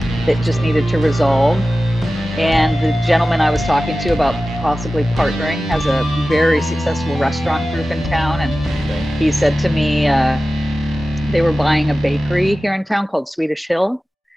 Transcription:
0.01 1.98 A#1 medium
0.01 2.00 A#2 loud
0.01 kick medium
0.01 crash medium
0.52 0.76 G4 medium
0.79 1.02 F4 medium
1.02 1.27 G4 medium
1.02 crash medium
1.29 1.52 A4 medium
1.53 2.01 C5 medium
2.01 2.49 G1 medium
2.01 2.51 G2 loud
2.01 2.52 D5 medium
2.01 snare loud
2.01 crash medium
2.52 3.52 A#1 loud
2.52 3.54 A#2 loud
2.52 4.60 F5 medium
2.52 kick medium
3.04 crash medium
3.56 4.05 G1 medium
3.56 4.08 G2 loud
3.56 kick loud
4.08 5.12 A#1 medium
4.08 5.15 A#2 loud
4.08 kick loud
4.08 crash medium
5.17 5.68 G2 medium
5.17 5.71 G3 loud
5.17 kick loud
5.17 crash medium
5.72 6.24 D2 loud
5.72 6.27 D3 medium
5.72 6.27 D6 loud
5.72 kick loud
6.28 8.01 E2 medium
6.28 8.02 E3 loud
6.28 6.57 C6 medium
6.28 snare medium
6.57 6.85 A#5 medium
6.57 snare medium
6.86 7.14 A5 medium
6.86 high tom medium
7.15 7.44 G5 medium
7.15 high tom medium
7.44 7.74 F5 loud
7.44 mid tom medium
7.74 8.03 D5 medium
7.74 mid tom medium
8.04 8.62 D2 medium
8.04 8.64 D3 medium
8.04 8.64 D5 medium
8.04 floor tom loud
8.35 floor tom medium
8.64 12.43 D1 medium
8.64 12.45 D2 medium
8.64 12.47 A2 medium
8.64 snare medium
8.64 floor tom loud
8.64 open hi-hat medium
8.69 12.49 D3 medium

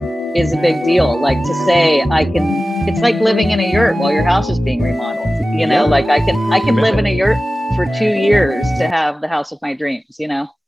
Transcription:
0.00 0.70 B3 medium
0.00 0.70 E4 medium
0.00 0.70 F#4 medium
0.00 0.71 D5 medium
0.00 0.54 E5 medium
0.37 0.48 D2 medium
0.52 0.74 D3 medium
0.52 1.15 F#5 medium
0.82 1.49 B3 medium
0.82 1.49 E4 medium
0.82 1.49 F#4 medium
0.82 0.89 C#5 medium
0.90 1.52 D5 medium
0.98 1.09 D2 medium
1.14 1.46 A5 medium
1.29 1.39 D2 medium
1.44 1.65 D3 medium
1.44 2.05 B5 medium
1.59 2.25 B3 medium
1.59 2.25 E4 medium
1.59 2.26 F#4 medium
1.59 2.26 D5 medium
1.75 1.85 D3 medium
2.05 2.15 D2 medium
2.20 2.31 F2 medium
2.35 2.46 E2 medium
2.35 3.15 F#3 medium
2.35 3.15 G3 medium
2.35 3.15 E4 medium
2.35 3.15 D5 medium
2.35 2.99 G5 loud
2.81 2.92 E2 medium
2.96 3.18 E3 medium
2.96 3.43 E5 medium
3.26 3.93 G3 medium
3.26 3.93 E4 medium
3.26 3.93 F#4 medium
3.26 3.93 D5 medium
3.42 3.53 E2 medium
3.42 3.57 F#5 medium
3.59 3.91 F#5 medium
3.72 3.83 E2 medium
3.88 4.09 E3 medium
3.88 4.50 G#5 medium
4.02 4.18 G3 medium
4.02 4.18 E4 medium
4.02 4.18 F#4 medium
4.02 4.18 D5 medium
4.18 4.40 A#1 medium
4.18 4.71 A#3 medium
4.18 4.72 D4 medium
4.18 4.72 G#4 medium
4.18 4.72 C5 medium
4.49 4.70 A#1 medium
4.79 4.90 A1 loud
4.79 5.59 A3 medium
4.79 5.59 E4 medium
4.79 5.59 G4 medium
4.79 5.60 D5 medium
4.79 5.44 E5 medium
5.25 5.36 A1 medium
5.40 5.62 A2 medium
5.40 6.07 F#5 medium
5.70 6.37 A3 medium
5.70 6.37 E4 medium
5.70 6.38 G4 medium
5.70 5.78 C#5 medium
5.78 6.41 D5 medium
5.86 5.97 A1 medium
6.05 6.36 A5 medium
6.17 6.28 A1 medium
6.33 6.54 A2 medium
6.33 6.95 B5 medium
6.48 6.94 A3 medium
6.48 6.94 E4 medium
6.48 6.94 G4 medium
6.48 6.94 D5 medium
6.63 6.84 A2 medium
6.93 7.15 B1 loud
6.93 8.00 B3 medium
6.93 8.00 D4 medium
6.93 8.01 A4 medium
6.93 8.01 C#5 medium
7.24 7.35 B1 medium
7.24 7.88 A5 medium
7.70 7.81 B1 medium
7.86 8.07 B2 medium
7.86 8.32 E5 medium
8.15 8.82 B3 medium
8.15 8.23 C#4 soft
8.15 8.83 A4 medium
8.15 8.83 C#5 medium
8.22 8.86 D4 medium
8.32 8.42 B1 medium
8.32 8.46 F#5 medium
8.48 8.90 F#5 medium
8.62 8.73 B1 medium
8.77 8.90 B2 loud

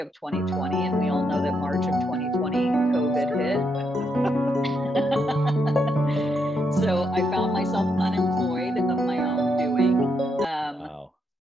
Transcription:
0.32 1.32 F#2 medium
0.32 0.92 F#3 medium
0.52 1.72 F#5 medium
0.72 1.72 F#3 medium
0.72 1.31 A5 medium
0.93 1.52 F#3 medium
0.93 1.93 A3 medium
1.13 1.93 C#4 medium
1.32 1.93 F#2 medium
1.32 1.93 A5 medium
1.53 1.93 F#3 medium
1.73 1.93 F#3 medium
1.73 1.91 F#5 medium
1.92 2.93 B2 medium
1.92 2.53 F#5 loud
2.13 2.73 B3 medium
2.34 3.33 F#3 medium
2.54 3.54 B3 loud
2.54 3.13 F#5 medium
2.74 3.33 B3 medium
2.74 3.54 D4 medium
2.93 3.54 B2 medium
2.93 3.54 D5 medium
3.14 3.54 F#5 medium
3.34 3.54 F#3 medium
3.34 3.54 B3 medium
3.54 4.54 C#3 medium
3.54 4.13 C#3 medium
3.75 4.94 C#5 medium
3.95 4.94 G#3 medium
3.95 4.54 B5 loud
4.15 4.74 C#3 medium
4.15 5.15 B3 loud
4.35 5.15 C#4 medium
4.55 5.15 C#3 medium
4.55 5.15 B5 medium
4.75 5.16 C#3 medium
4.95 5.15 G#3 medium
4.95 5.15 C#5 medium
5.16 6.15 D3 medium
5.16 5.74 C#6 loud
5.36 5.95 D3 medium
5.56 6.55 A3 medium
5.76 6.77 C#5 medium
5.76 6.35 C#6 medium
5.96 6.55 D3 medium
5.96 6.76 D4 medium
6.16 6.77 D3 medium
6.16 6.77 D5 medium
6.36 6.76 C#6 medium
6.56 6.77 D3 medium
6.56 6.76 A3 medium
6.76 7.76 F#2 medium
6.76 7.36 F#3 medium
6.96 8.16 F#5 medium
7.17 8.16 F#3 medium
7.17 7.76 A5 loud
7.37 7.96 F#3 medium
7.37 8.38 A3 medium
7.57 8.38 C#4 medium
7.77 8.38 F#2 medium
7.77 8.37 A5 medium
7.98 8.38 F#3 medium
8.17 8.38 F#3 medium
8.17 8.36 F#5 medium
8.37 9.37 B2 medium
8.37 8.97 F#5 loud
8.57 9.17 B3 medium
8.78 9.77 F#3 medium
8.98 9.99 B3 loud
8.98 9.57 F#5 medium
9.18 9.77 B3 medium
9.18 9.99 D4 medium
9.38 9.99 B2 medium
9.38 9.98 D5 medium
9.58 9.99 F#5 medium
9.78 9.99 F#3 medium
9.78 9.99 B3 medium
9.99 10.45 C#3 medium
10.19 10.45 C#5 medium
10.39 10.45 G#3 medium
10.39 10.45 B5 loud

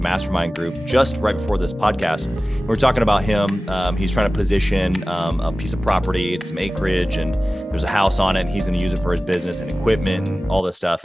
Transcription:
0.00 0.40 C2 loud
0.00 2.35 C3 medium
0.00 0.88 D#3 medium
0.00 8.56 D#3 medium
0.00 0.88 A#3 soft
0.00 2.36 A#3 medium
0.00 0.18 D4 medium
0.00 closed hi-hat medium
0.17 0.88 D4 medium
0.17 0.93 D5 loud
0.17 closed hi-hat medium
0.39 closed hi-hat soft
0.56 finger snap loud
0.56 closed hi-hat medium
0.75 0.82 D#2 medium
0.75 closed hi-hat soft
0.90 1.49 D#2 medium
0.90 1.26 C4 medium
0.90 1.29 C5 loud
0.90 closed hi-hat medium
1.11 closed hi-hat soft
1.27 1.98 A#3 medium
1.27 2.03 A#4 medium
1.27 closed hi-hat medium
1.48 kick medium
1.48 closed hi-hat soft
1.65 1.73 C2 soft
1.85 1.98 C2 medium
2.00 2.36 G3 medium
2.00 2.37 G4 medium
2.00 finger snap loud
2.00 closed hi-hat medium
2.21 2.34 A#1 medium
2.21 closed hi-hat medium
2.36 2.67 F1 loud
2.36 5.28 F3 medium
2.36 3.81 G#3 medium
2.36 2.88 D#4 medium
2.36 5.28 F4 medium
2.36 2.88 G4 medium
2.36 3.79 G#4 medium
2.36 kick loud
2.36 closed hi-hat medium
2.75 3.32 F1 loud
2.75 closed hi-hat medium
2.95 closed hi-hat medium
3.11 closed hi-hat medium
3.32 closed hi-hat soft
3.49 finger snap loud
3.49 closed hi-hat medium
3.68 3.74 G#1 soft
3.68 closed hi-hat soft
3.84 4.42 G#1 medium
3.84 closed hi-hat medium
4.04 closed hi-hat soft
4.20 4.54 G3 soft
4.20 4.54 G#3 soft
4.20 4.54 D#4 medium
4.20 closed hi-hat medium
4.41 kick medium
4.41 closed hi-hat soft
4.58 4.66 C2 soft
4.58 kick loud
4.78 4.91 C2 medium
4.94 finger snap loud
4.94 closed hi-hat medium
5.14 closed hi-hat medium
5.30 6.17 A#1 loud
5.30 5.80 G#3 medium
5.30 8.57 G#3 medium
5.30 8.57 A#3 medium
5.30 5.81 C4 medium
5.30 5.81 D#4 medium
5.30 kick loud
5.30 closed hi-hat medium
5.67 closed hi-hat medium
5.88 closed hi-hat medium
6.03 6.67 A#3 medium
6.03 6.72 A#4 medium
6.03 closed hi-hat medium
6.24 closed hi-hat soft
6.41 finger snap loud
6.41 closed hi-hat medium
6.60 6.67 G#1 medium
6.60 closed hi-hat soft
6.69 6.76 D5 medium
6.76 7.35 G#1 medium
6.76 7.10 G#3 soft
6.76 7.12 C4 medium
6.76 7.10 D#4 medium
6.76 7.14 C5 medium
6.76 closed hi-hat medium
6.97 closed hi-hat soft
7.13 7.83 D#4 medium
7.13 7.89 D#5 loud
7.13 closed hi-hat medium
7.33 kick medium
7.33 closed hi-hat soft
7.51 7.58 C2 soft
7.70 7.84 C2 medium
7.86 8.56 F4 medium
7.86 8.62 F5 loud
7.86 finger snap loud
7.86 closed hi-hat medium
8.06 8.20 G#1 loud
8.06 kick medium
8.06 closed hi-hat medium
8.24 8.52 F1 medium
8.24 closed hi-hat medium
8.60 9.18 G1 loud
8.60 9.66 F3 medium
8.60 10.59 G3 medium
8.60 9.66 A#3 medium
8.60 9.30 D4 medium
8.60 10.59 F4 medium
8.60 10.59 A#4 medium
8.60 9.35 D5 loud
8.60 closed hi-hat medium
8.80 closed hi-hat medium
8.96 closed hi-hat medium
9.17 closed hi-hat soft
9.33 10.03 C4 medium
9.33 10.08 C5 medium
9.33 finger snap loud
9.33 closed hi-hat medium
9.53 9.60 G1 soft
9.53 closed hi-hat soft
9.69 10.08 G1 medium
9.69 10.03 F3 medium
9.69 10.03 A#3 soft
9.69 10.03 D4 medium
9.69 closed hi-hat medium
9.89 closed hi-hat soft
10.05 10.35 G2 loud
10.05 10.59 A#3 medium
10.05 10.59 A#4 medium
10.05 closed hi-hat medium
10.26 closed hi-hat soft
10.43 10.59 G1 medium

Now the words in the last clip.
mastermind group just right before this podcast. We are talking about him. Um, he's trying to position um, a piece of property, it's some acreage, and there's a house on it, and he's going to use it for his business and equipment and all this stuff.